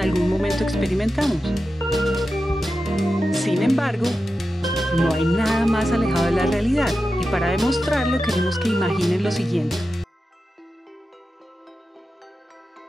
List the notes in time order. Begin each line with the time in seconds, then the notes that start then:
Already playing: A#1 D#4
0.02 G3 A#3 D#4, ride
0.15 G1, ride
0.40 D4
0.50 A#1, snare, hi-hat pedal, ride
0.73 G3 A#3 D#4, ride
0.85 C2, ride
1.08 ride
1.20 D2, snare, hi-hat pedal, ride
1.33 C2
1.44 A#1 G3 A#3 D#4
1.56 D#2, ride
1.81 A#4
1.91 C2 G3 A#3 D#4, snare, hi-hat pedal, ride
2.04 snare
2.14 snare, ride
2.26 D2, ride
2.31 G4
2.50 kick
2.62 D#2, snare, hi-hat pedal, ride
2.67 F4
2.85 G3 A#3 D#4, ride
2.97 G2, ride
3.22 D#4
3.33 C3, snare, hi-hat pedal, ride
3.56 G3 A#3 D#4, ride
3.68 A#2, ride
4.03 G2, snare, hi-hat pedal, ride
4.27 ride
4.39 F2, ride
4.62 C5, snare
4.73 C2, snare, hi-hat pedal, ride
4.98 F3 C4 D#4 G#4, ride
5.10 D#2 A#4, ride
5.45 D2, snare, hi-hat pedal, ride
5.50 G#4
5.68 ride
5.81 C2 F3 C4 D#4, ride
6.05 G4
6.16 G1, snare, hi-hat pedal, ride
6.39 F3 C4 D#4 G#4, ride
6.52 G#1, ride
6.78 A#4
6.87 A#1, snare, hi-hat pedal, ride
6.91 G#4
7.12 F#4
7.23 C2 A#3 D#4 G4, ride
7.48 G#4
7.58 D2 A#4, snare, hi-hat pedal, ride
7.81 D5, snare
7.93 D#2 D#5, ride
8.20 D5
8.29 F2 C5, snare, hi-hat pedal, ride
8.55 B4
8.64 G2, ride
8.69 A#4
8.90 G4
9.01 G#2, snare, hi-hat pedal, ride
9.24 A#3 D#4 G4
9.36 A#2, ride
9.71 F2, snare, hi-hat pedal, ride
9.93 ride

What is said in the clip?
algún momento experimentamos. Sin embargo, no hay nada más alejado de la realidad y para demostrarlo queremos que imaginen lo siguiente.